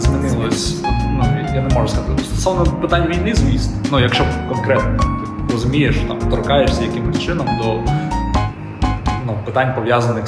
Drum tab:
HH |xxxxxxx|xxxxxxx|xxxxxxx|xxxxxxx|
SD |--oo-o-|--o--oo|--o----|--o----|
BD |o------|oo--o--|o------|o------|

HH |xxxxxxx|-------|
SD |--o--oo|o-oo---|
BD |o------|o-oo---|